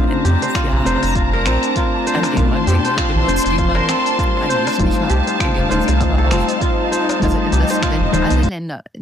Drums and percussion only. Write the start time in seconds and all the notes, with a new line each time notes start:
0.25 open hi-hat, cabasa
0.42 open hi-hat, darbuka ka, cabasa
0.55 finger snap, kick, open hi-hat, cabasa
0.86 darbuka tek, cabasa
1.03 open hi-hat, darbuka ka, cabasa
1.15 kick, open hi-hat, cabasa
1.33 darbuka ka
1.46 finger snap, open hi-hat, cabasa
1.63 open hi-hat, cabasa
1.76 kick, open hi-hat, cabasa
2.07 cabasa
2.23 open hi-hat, darbuka ka, darbuka tek, cabasa
2.37 kick, open hi-hat, cabasa
2.67 open hi-hat, cabasa
2.84 open hi-hat, darbuka ka, cabasa
2.97 finger snap, kick, open hi-hat, cabasa
3.29 cabasa
3.44 open hi-hat, darbuka ka, cabasa
3.58 kick, open hi-hat, cabasa
3.75 darbuka ka, darbuka tek
3.88 finger snap, open hi-hat, darbuka tek, cabasa
4.06 open hi-hat, cabasa
4.19 kick, open hi-hat, cabasa
4.37 darbuka tek
4.50 cabasa
4.67 open hi-hat, darbuka tek, cabasa
4.79 kick, open hi-hat, cabasa
5.10 open hi-hat, cabasa
5.27 open hi-hat, darbuka ka, cabasa
5.40 finger snap, kick, open hi-hat, cabasa
5.71 darbuka tek, cabasa
5.88 open hi-hat, darbuka ka, cabasa
6.01 kick, open hi-hat, cabasa
6.18 darbuka ka
6.31 finger snap, open hi-hat, cabasa
6.49 open hi-hat, cabasa
6.61 kick, open hi-hat, cabasa
6.93 cabasa
7.09 open hi-hat, darbuka ka, darbuka tek, cabasa
7.22 kick, open hi-hat, cabasa
7.52 open hi-hat, cabasa
7.70 open hi-hat, darbuka ka, cabasa
7.83 finger snap, kick, open hi-hat, cabasa
8.13 darbuka dum, cabasa
8.30 open hi-hat, darbuka ka, cabasa
8.43 kick, open hi-hat, cabasa